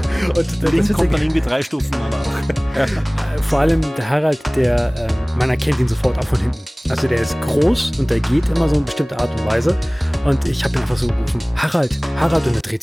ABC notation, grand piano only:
X:1
M:4/4
L:1/16
Q:"Swing 16ths" 1/4=95
K:Dbmix
V:1 name="Grand piano"
[DFAd] z4 z [DFAd] z4 z [DFAd] [DFAd] [DFAB] z | [DFAd] z4 z [DFAd] z [DFAd] z3 [DFAe] z3 | [EGBd] z4 z [EGBd] z4 z [EGBd] [EGBd] [EGBd] z | [EGBd] z4 z [EGBd] z [EGBd] z [EGBd] [EGBd] z [EGBe] z2 |
[DFAd] z4 z [DFAd] z4 z [DFAd] [DFAd] [DFAB] z |]